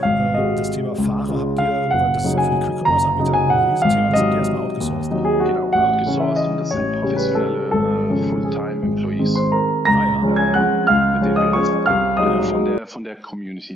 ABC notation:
X:1
M:3/4
L:1/8
Q:1/4=185
K:Db
V:1 name="Grand piano"
f2 e4- | e3 z f2 | g3 a3 | b3 a g2 |
f2 e4- | e3 A G2 | g3 =e _e2 | ^c3 _c =A2 |
=A4 _A2- | A3 [cc'] [Bb]2 | [bb']3 [aa'] [gg']2 | [ff']3 [ee'] [dd']2 |
[ff']2 [ee']4 |]
V:2 name="Grand piano" clef=bass
A,,,2 [C,A,G]4 | D,,2 [D,A,F]4 | G,,,2 [D,G,E]4 | G,,,2 [D,G,E]4 |
A,,,2 [C,G,E]4 | E,,2 [C,G,E]4 | =A,,,2 [^C,=E,^C]4 | =A,,,2 [^C,=G,^C]4 |
A,,,2 [D,F,D]4 | A,,,2 [E,A,C]4 | D,,2 [F,A,D]2 [F,A,D]2 | D,,2 [F,A,D]2 [F,A,D]2 |
C,,2 [G,A,E]2 [G,A,E]2 |]